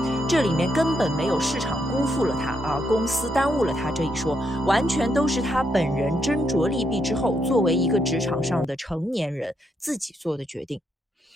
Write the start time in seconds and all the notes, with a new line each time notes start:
Already playing: C2 C3 A3 D4 G4 C5 B5
4.87 C2 C3 F3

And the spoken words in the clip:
这里面根本没有市场辜负了他啊，公司耽误了他这一说，完全都是他本人斟酌利弊之后，作为一个职场上的成年人自己做的决定。